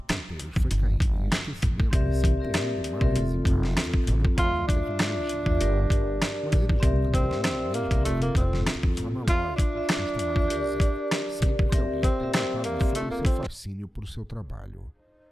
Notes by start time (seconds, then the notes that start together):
0.09 cross-stick, snare, closed hi-hat
0.39 closed hi-hat
0.56 E2, kick
0.71 G1, closed hi-hat
1.00 G1, kick, closed hi-hat
1.32 cross-stick, snare, closed hi-hat
1.62 A#1, kick, closed hi-hat
1.80 kick
1.90 C2 C4 G4 A#4 D5, kick, closed hi-hat
1.95 E5
2.24 kick, closed hi-hat
2.39 C4 G4 A#4 D5
2.44 E5
2.54 cross-stick, snare, closed hi-hat
2.84 closed hi-hat
2.99 C2 C4 G4 A#4 D5, kick
3.04 E5
3.13 F1 C4 F4, closed hi-hat
3.18 A4
3.45 F1, kick, closed hi-hat
3.63 snare
3.77 cross-stick, snare, closed hi-hat
3.94 kick
4.07 A1, closed hi-hat
4.25 kick
4.35 D2 F4 D5, kick, closed hi-hat
4.39 F4 E5
4.68 D4, kick, closed hi-hat
4.83 F4 D5
4.88 E5
4.99 cross-stick, snare, closed hi-hat
5.29 closed hi-hat
5.45 E2 F4 D5, kick
5.49 E5
5.58 G1 G4 A#4, closed hi-hat
5.63 D5
5.90 G1, kick, closed hi-hat
6.22 cross-stick, snare, closed hi-hat
6.52 A#1, kick, closed hi-hat
6.69 kick
6.80 C2 C4 G4 A#4 D5, kick, closed hi-hat
6.84 E5
7.14 C4, kick, closed hi-hat
7.29 C4 G4 A#4 D5, snare
7.34 E5
7.43 C4, cross-stick, snare, closed hi-hat
7.74 A#3, closed hi-hat
7.89 C2 C4 G4 A#4 D5, kick, closed hi-hat
7.94 E5
8.03 F1 A3 C4 F4, closed hi-hat
8.08 A4
8.22 A#3, closed hi-hat
8.35 F1 C4, kick, closed hi-hat
8.53 snare
8.66 cross-stick, snare, closed hi-hat
8.83 kick
8.97 A1, closed hi-hat
9.25 F4 D5, kick, closed hi-hat
9.29 F4 E5
9.56 D4, kick, closed hi-hat
9.73 F4 D5
9.77 E5
9.89 cross-stick, snare, closed hi-hat
10.19 closed hi-hat
10.35 F4 D5, kick
10.39 E5
10.48 G4 A#4, closed hi-hat
10.52 D5
10.80 kick, closed hi-hat
11.11 cross-stick, snare, closed hi-hat
11.42 kick, closed hi-hat
11.59 kick
11.70 C4 G4 A#4 D5, kick, closed hi-hat
11.74 E5
12.03 C4, kick, closed hi-hat
12.19 C4 G4 A#4 D5
12.23 E5
12.34 C4, cross-stick, snare, closed hi-hat
12.64 A#3, closed hi-hat
12.79 C4 G4 A#4 D5, kick
12.83 E5
12.93 A3 C4 F4, closed hi-hat
12.97 A4
13.11 A#3
13.25 C4, kick, closed hi-hat
13.43 snare